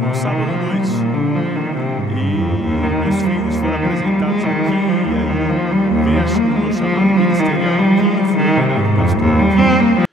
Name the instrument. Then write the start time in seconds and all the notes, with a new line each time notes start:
cello
0.02 C3
0.26 D#3
0.48 F3
0.70 G3
0.90 A#2
1.14 D3
1.35 F3
1.56 D#3
1.76 C3
1.99 G#2
2.20 G2
2.40 F2
2.61 D#2
2.83 D#3
3.04 G3
3.25 F3
3.43 D#2
3.63 D#3
3.83 F3
4.05 G3
4.26 G#3
4.46 D#3
4.68 G3
4.88 F3
5.08 D#2
5.29 D#3
5.49 F3
5.72 G3
5.93 D#2
6.16 F3
6.37 A#3
6.56 G#3
6.77 F3
6.97 G3
7.16 F3
7.40 D#3
7.59 F3
7.79 G3
7.99 G#3
8.17 G3
8.37 D#3
8.57 C3
8.78 G#2
8.98 F2
9.19 D#2
9.39 G3
9.59 C4
9.80 A#3
9.98 F3